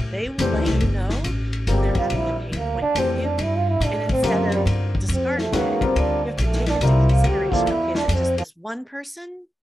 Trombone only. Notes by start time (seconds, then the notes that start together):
1.72 G4
1.98 F4
2.15 E4
2.40 G3
2.57 A#3
2.82 D4
2.99 C4
3.23 D4
3.42 E4
3.56 F4
3.71 E4
3.84 D4
4.11 C4
4.27 A#3
4.54 G3
5.13 C4
5.39 A3
5.57 A#3
5.84 C4
5.98 D4
6.26 F3
6.43 A3
6.68 D4
6.86 E4
7.11 F4
7.27 G4
7.53 F4
7.71 E4
7.96 D4
8.14 C4
8.38 F3